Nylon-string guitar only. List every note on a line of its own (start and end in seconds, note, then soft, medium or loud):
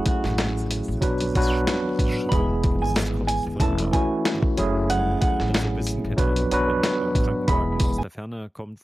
0.08 2.28 F#4 medium
2.29 2.77 B5 loud
2.82 2.95 G#5 medium
3.27 3.44 G#5 medium
3.60 3.90 A5 medium
3.93 4.40 G#5 medium
4.90 5.19 F#5 loud
5.21 7.43 F#5 medium
7.48 7.95 B5 loud
7.98 8.03 G#5 medium